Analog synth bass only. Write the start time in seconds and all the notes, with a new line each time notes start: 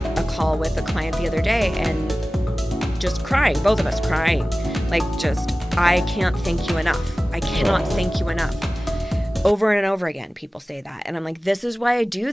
0.16 E1
0.65 E1
1.13 E1
1.61 E1
1.74 E1
2.10 A1
2.58 A1
3.06 A1
3.55 A1
3.68 A1
4.03 A1
4.52 A1
5.00 A1
5.48 A1
5.61 A1
5.97 A1
6.45 E1
6.94 E1
7.42 E1
7.55 E1
7.91 E1
8.39 E1
8.87 E1
9.36 E1